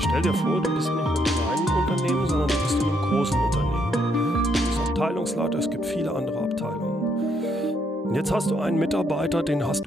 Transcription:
0.00 0.25 D#2 loud
0.00 1.06 D#3 loud
0.00 1.66 D#4 medium
0.00 3.28 G4 medium
0.00 3.28 G5 medium
0.00 0.19 A#5 loud
0.00 closed hi-hat medium
0.23 0.33 G2 loud
0.23 1.26 G3 medium
0.23 0.39 C6 loud
0.23 closed hi-hat medium
0.34 0.63 D#3 loud
0.44 1.47 A#3 medium
0.44 0.60 D6 medium
0.65 1.04 D#3 loud
0.65 1.05 D#4 medium
0.65 0.81 D#6 medium
0.65 cross-stick loud
0.65 closed hi-hat medium
0.85 1.67 D#5 loud
0.85 1.14 D6 medium
1.06 1.25 D#2 loud
1.06 1.67 D#4 medium
1.06 1.64 A#5 medium
1.16 1.45 C6 medium
1.16 closed hi-hat medium
1.26 1.46 D#2 loud
1.26 snare loud
1.26 clap medium
1.36 closed hi-hat medium
1.47 1.67 G3 medium
1.47 1.63 A#5 medium
1.57 closed hi-hat medium
1.67 1.87 C2 loud
1.67 2.70 D3 loud
1.67 3.30 D4 medium
1.67 3.30 C5 medium
1.67 1.83 A#5 loud
1.67 3.28 C6 loud
1.67 closed hi-hat medium
1.88 2.27 C3 loud
1.88 2.91 G3 medium
1.88 2.04 C6 medium
1.98 closed hi-hat medium
2.08 3.11 C4 medium
2.08 2.24 D6 medium
2.08 closed hi-hat medium
2.29 2.61 C2 loud
2.29 2.69 D4 medium
2.29 2.45 D#6 medium
2.29 closed hi-hat medium
2.49 3.32 D5 loud
2.49 2.79 D6 medium
2.49 snare loud
2.49 clap medium
2.49 closed hi-hat medium
2.55 closed hi-hat medium
2.60 2.72 C3 loud
2.60 closed hi-hat medium
2.65 closed hi-hat soft
2.70 2.80 C2 loud
2.70 3.32 D4 medium
2.80 3.10 G2 loud
2.80 2.88 C6 medium
2.80 closed hi-hat medium
2.90 3.29 D6 medium
3.11 3.32 G3 medium
3.32 3.61 A#1 loud
3.32 4.34 A#2 medium
3.32 4.94 D4 medium
3.32 4.94 F4 medium
3.32 4.94 A#4 medium
3.32 4.94 F5 medium
3.32 3.48 A#5 loud
3.32 closed hi-hat medium
3.52 4.55 D3 medium
3.52 3.68 C6 medium
3.52 closed hi-hat medium
3.63 3.85 A#1 loud
3.73 4.76 F3 medium
3.73 3.89 D6 medium
3.83 3.93 A#2 loud
3.93 4.26 A#2 loud
3.93 4.33 A#3 medium
3.93 4.09 D#6 medium
3.93 cross-stick loud
3.93 closed hi-hat medium
4.14 4.96 D4 loud
4.14 4.43 D6 medium
4.24 4.34 F3 loud
4.34 4.54 A#1 loud
4.34 4.96 A#3 medium
4.34 4.93 D6 medium
4.45 4.74 C6 medium
4.45 closed hi-hat medium
4.55 4.87 A#1 loud
4.55 snare loud
4.55 clap medium
4.65 closed hi-hat medium
4.76 4.96 D3 medium
4.76 4.92 A#5 medium
4.86 4.96 D2 loud
4.86 closed hi-hat medium
4.96 5.99 G3 medium
4.96 8.22 G3 medium
4.96 9.83 G4 medium
4.96 6.59 A4 medium
4.96 5.12 A#4 loud
4.96 6.59 D5 medium
4.96 closed hi-hat medium
5.16 6.20 A3 medium
5.16 5.33 C5 medium
5.27 closed hi-hat medium
5.37 6.40 A#3 medium
5.37 5.53 D5 medium
5.37 closed hi-hat medium
5.58 5.98 D4 medium
5.58 5.74 D#5 medium
5.58 closed hi-hat medium
5.78 6.61 G4 loud
5.78 6.07 D5 medium
5.78 closed hi-hat medium
5.84 closed hi-hat medium
5.89 closed hi-hat medium
5.94 closed hi-hat soft
5.99 6.61 D4 medium
6.09 6.17 C5 medium
6.09 closed hi-hat medium
6.20 6.58 D5 medium
6.40 6.61 A3 medium
6.61 7.63 D#3 medium
6.61 8.23 D#4 medium
6.61 6.77 A#4 loud
6.61 8.23 G5 medium
6.61 closed hi-hat medium
6.81 7.84 G3 medium
6.81 6.97 C5 medium
6.81 closed hi-hat medium
7.01 8.04 A#3 medium
7.01 7.18 D5 medium
7.22 7.62 D#4 medium
7.22 7.38 D#5 medium
7.22 closed hi-hat medium
7.43 8.25 A#4 loud
7.43 7.72 D5 medium
7.63 8.25 D#4 medium
7.73 8.03 C5 medium
7.73 closed hi-hat medium
7.94 closed hi-hat medium
8.04 8.25 G3 medium
8.04 8.20 A#4 medium
8.15 closed hi-hat medium
8.25 9.28 D3 medium
8.25 9.83 C4 medium
8.25 9.83 D4 medium
8.25 8.41 A#4 loud
8.25 9.83 D5 medium
8.25 closed hi-hat medium
8.46 9.48 G3 medium
8.46 8.62 C5 medium
8.56 closed hi-hat medium
8.66 9.69 C4 medium
8.66 8.82 D5 medium
8.66 closed hi-hat medium
8.87 9.26 D4 medium
8.87 9.03 D#5 medium
8.87 closed hi-hat medium
9.07 9.83 D5 medium
9.07 9.36 D5 medium
9.07 closed hi-hat medium
9.12 closed hi-hat medium
9.17 closed hi-hat medium
9.23 closed hi-hat soft
9.28 9.83 D4 medium
9.38 9.46 C5 medium
9.38 closed hi-hat medium
9.48 9.83 D5 medium
9.69 9.83 G3 medium

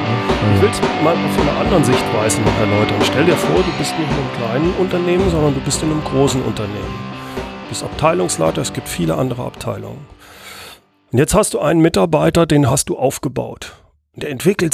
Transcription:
0.04 0.31 G2 medium
0.04 0.31 D3 medium
0.04 0.33 G3 medium
0.29 0.58 G2 medium
0.29 0.60 D3 loud
0.29 kick loud
0.29 snare loud
0.29 crash medium
0.33 0.61 G3 medium
0.59 0.85 G2 medium
0.59 0.86 D3 loud
0.59 0.87 G3 loud
0.83 1.12 G2 medium
0.83 snare loud
0.83 crash medium
0.87 1.13 D3 loud
0.87 1.14 G3 loud
1.14 1.40 G2 medium
1.14 1.40 D3 loud
1.14 1.40 G3 loud
1.38 1.66 G2 loud
1.38 1.67 D3 loud
1.38 1.67 G3 loud
1.38 kick loud
1.38 snare loud
1.38 crash medium
1.65 1.91 G2 medium
1.65 1.92 D3 medium
1.65 1.91 G3 medium
1.65 kick loud
1.92 2.18 G2 loud
1.92 2.19 D3 loud
1.92 2.20 G3 loud
1.92 snare loud
1.92 crash medium
2.19 2.45 G2 medium
2.19 2.46 D3 loud
2.19 2.47 G3 medium
2.46 2.71 G2 medium
2.46 2.72 D3 medium
2.46 2.72 G3 loud
2.46 kick loud
2.46 snare loud
2.46 crash medium
2.72 3.00 G2 medium
2.72 3.00 D3 loud
2.72 3.00 G3 loud
3.01 3.26 G2 loud
3.01 3.27 D3 loud
3.01 3.28 G3 medium
3.01 snare loud
3.01 crash medium
3.27 3.53 G2 medium
3.27 3.53 D3 medium
3.27 3.54 G3 loud
3.27 snare medium
3.43 snare loud
3.54 3.80 C3 medium
3.54 3.81 G3 medium
3.54 3.81 C4 loud
3.54 kick loud
3.54 crash loud
3.81 4.09 C3 medium
3.81 4.09 G3 medium
3.81 4.10 C4 medium
4.09 4.35 C3 medium
4.09 4.37 G3 loud
4.09 4.37 C4 medium
4.09 kick loud
4.09 snare loud
4.09 open hi-hat soft
4.36 4.62 C3 medium
4.36 4.62 G3 medium
4.36 4.63 C4 medium
4.63 4.90 C3 medium
4.63 4.92 G3 loud
4.63 4.91 C4 loud
4.63 kick loud
4.63 open hi-hat medium
4.91 5.17 C3 medium
4.91 5.19 G3 medium
4.91 5.19 C4 medium
5.19 5.44 C3 medium
5.19 5.46 G3 medium
5.19 5.45 C4 medium
5.19 kick loud
5.19 snare loud
5.19 open hi-hat soft
5.46 5.72 C3 medium
5.46 5.74 G3 medium
5.46 5.73 C4 medium
5.73 5.99 C3 medium
5.73 6.00 G3 loud
5.73 6.00 C4 loud
5.73 kick loud
5.73 open hi-hat medium
6.01 6.27 C3 medium
6.01 6.28 G3 medium
6.01 6.28 C4 medium
6.28 6.55 C3 medium
6.28 6.56 G3 medium
6.28 6.56 C4 medium
6.28 kick loud
6.28 snare loud
6.28 open hi-hat medium
6.56 6.83 C3 medium
6.56 6.84 G3 medium
6.56 6.84 C4 medium
6.82 7.11 C3 loud
6.82 7.12 G3 medium
6.82 7.12 C4 loud
6.82 kick loud
6.82 open hi-hat medium
7.12 7.36 C3 medium
7.12 7.38 G3 medium
7.12 7.38 C4 medium
7.37 7.63 C3 medium
7.37 7.65 G3 medium
7.37 7.63 C4 loud
7.37 kick loud
7.37 snare loud
7.37 open hi-hat medium
7.64 7.93 G2 medium
7.64 7.93 D3 loud
7.64 7.94 G3 loud
7.92 8.19 G2 medium
7.92 8.19 D3 medium
7.92 8.21 G3 loud
7.92 kick loud
7.92 open hi-hat medium
8.20 8.46 G2 medium
8.20 8.46 D3 medium
8.20 8.47 G3 medium
8.46 8.74 G2 medium
8.46 8.74 D3 medium
8.46 8.75 G3 medium
8.46 kick loud
8.46 snare loud
8.46 open hi-hat medium
8.74 9.00 G2 medium
8.74 9.00 D3 medium
8.74 9.01 G3 medium
9.00 9.26 G2 medium
9.00 9.27 D3 medium
9.00 9.27 G3 medium
9.00 kick loud
9.00 open hi-hat medium
9.26 9.56 G2 medium
9.26 9.55 D3 medium
9.26 9.56 G3 medium
9.56 9.82 G2 medium
9.56 9.82 D3 medium
9.56 9.82 G3 loud
9.56 kick loud
9.56 snare loud
9.56 open hi-hat soft
9.82 10.08 G2 medium
9.82 10.09 D3 medium
9.82 10.09 G3 medium
10.10 10.35 G2 medium
10.10 10.35 D3 medium
10.10 10.36 G3 loud
10.10 kick loud
10.10 open hi-hat soft
10.36 10.63 G2 medium
10.36 10.64 D3 medium
10.36 10.66 G3 medium
10.65 10.90 G2 medium
10.65 10.90 D3 medium
10.65 10.91 G3 medium
10.65 kick loud
10.65 snare loud
10.65 open hi-hat medium
10.91 11.19 G2 medium
10.91 11.20 D3 medium
10.91 11.20 G3 medium
11.20 11.46 G2 medium
11.20 11.47 D3 medium
11.20 11.48 G3 medium
11.20 kick loud
11.20 open hi-hat medium
11.47 11.73 G2 medium
11.47 11.74 D3 medium
11.47 11.74 G3 medium
11.74 12.03 G2 medium
11.74 12.03 D3 medium
11.74 12.04 G3 medium
11.74 kick loud
11.74 snare loud
11.74 open hi-hat medium
12.04 12.29 G2 medium
12.04 12.29 D3 medium
12.04 12.29 G3 medium

